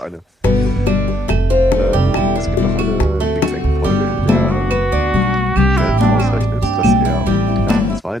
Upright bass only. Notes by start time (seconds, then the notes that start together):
0.44 G1
0.76 G1
1.30 F1
1.94 F1
2.15 E1
2.47 E1
3.00 D2
3.64 D2
3.85 G1
4.17 F#1
4.92 D2
5.14 B1
5.56 C2
5.88 A1
6.63 G2
6.84 B1
7.27 A1
7.59 G1